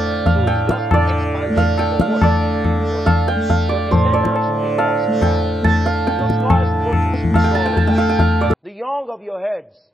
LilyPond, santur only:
\new Staff \with { instrumentName = "Santur" } { \time 5/4 \tempo 4 = 140 r8 f''8 g''8 f''8 d''8 r4 f''8 g''8 f''8 | d''4. r8 f''8 g''8 f''8 d''8 c''8 d''8~ | d''8 r8 f''4 g''4 a''8 f''8 g''4 | a''4. r8 f''16 g''16 a''16 g''16 a''16 g''16 f''16 g''16 f''8 d''16 a'16 | }